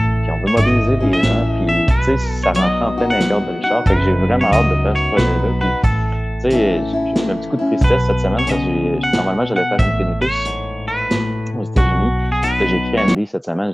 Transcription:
Already playing: A1 A2 A4
0.47 C#5
0.57 G#1 E3 A3 C#4 E4 D#5, closed hi-hat
1.00 C#4 E4
1.13 E5
1.23 A1 E3 A3 C#4 E4, snare, closed hi-hat
1.50 D#5
1.69 E5
1.88 B1 B2 B4, kick, closed hi-hat
2.44 C#5
2.54 F#3 B3 D#4 F#4 D#5, closed hi-hat
2.97 D#4 F#4
3.10 F#5
3.19 F#3 B3 D#4 F#4, snare, closed hi-hat
3.63 D#4 F#4 F#5
3.86 F#1 F#2 B4, kick, closed hi-hat
4.41 C#5
4.51 C#2 F#3 B3 D#4 F#4 D#5, closed hi-hat
4.95 C#5
5.17 B1 F#3 B3 D#4 F#4 B4, snare, closed hi-hat
5.61 D#4 F#4 B4
5.84 A1 A2 A4, kick, closed hi-hat
6.50 E3 A3 C#4 E4, closed hi-hat
6.93 C#4 E4
7.15 E3 A3 C#4 E4, snare, closed hi-hat
7.59 C#4 E4
7.81 B1 B2 B4, kick, closed hi-hat
8.39 C#5
8.47 C#3 D#5, closed hi-hat
9.04 F#5
9.13 B2, snare, closed hi-hat
9.56 F#5
9.79 A1 A2 E5, kick, closed hi-hat
10.21 C#5
10.45 G#2, closed hi-hat
10.88 B4
11.11 A2, snare, closed hi-hat
11.76 B1 B2 F#4, kick, closed hi-hat
12.32 G#4
12.42 F#3 B3 D#4 F#4 B4, closed hi-hat
12.98 C#5
13.08 F#3 B3 D#4 F#4, snare, closed hi-hat

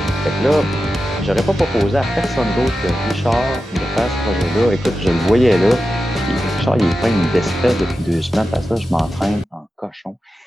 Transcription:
Already playing: G2 D3 G3
0.08 G1, kick, crash
0.29 G1
0.51 G1, snare
0.62 high tom
0.73 G2 D3 G3, mid tom
0.84 floor tom
0.94 G1 G2 D3 G3, kick, crash
1.17 G1 G2 D3
1.37 G1 G2 D3, snare, crash
1.59 F1 F2 C3 F3, kick
1.81 G1 G2 D3, kick, crash
2.02 A#1 A#2 F3 A#3
2.24 snare, crash
2.67 C2 C3 G3 C4, kick, crash
2.89 G1 G2 D3 G3, kick
3.10 G1 G2 D3, snare, crash
3.32 C2 C3 G3 C4, kick
3.54 muted overdriven electric guitar stroke, muted distorted electric guitar stroke, muted picked electric bass stroke, crash
3.76 G1 G2 D3 G3, kick
3.98 C#2 C#3 G#3 C#4, snare, crash
4.41 G1 G2 D3 G3, kick, crash
4.64 G1 G2 D3
4.84 G1 G2 D3, snare, crash
5.06 F1 F2 C3 F3, kick
5.18 snare
5.28 G1 G2 D3, kick, crash
5.50 A#1 A#2 F3 A#3, snare
5.71 snare, crash
6.15 C2 C3 G3 C4, snare
6.36 G1 G2 D3 G3, snare
6.48 snare
6.58 G1 G2 D3, mid tom
6.80 F2 F3 C4 F4, mid tom
6.92 kick
7.02 G1 G2 D3 G3, snare
7.24 mid tom
7.35 mid tom
7.46 F1 F2 C3 F3, snare
7.68 snare
7.79 kick
7.90 F1, kick, open hi-hat
8.12 F1, open hi-hat
8.33 F1, snare, open hi-hat
8.55 F1, kick, open hi-hat
8.76 F1, open hi-hat
8.99 kick, open hi-hat
9.11 snare
9.20 F1, snare, open hi-hat

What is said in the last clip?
Fait que là, j'aurais pas proposé à personne d'autre que Richard de faire ce projet-là. Écoute, je le voyais là. Puis Richard, il est fin, il me déstresse depuis deux semaines. Parce que là, je m'entraîne en cochon.